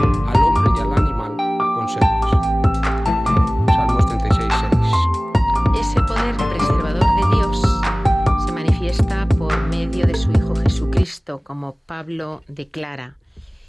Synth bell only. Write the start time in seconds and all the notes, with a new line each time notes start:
Already playing: C6
0.35 A#5
1.39 G5
2.01 G5
3.06 A5
3.68 G5
4.51 A5
5.35 A#5
6.39 C6
7.01 A#5
8.05 G5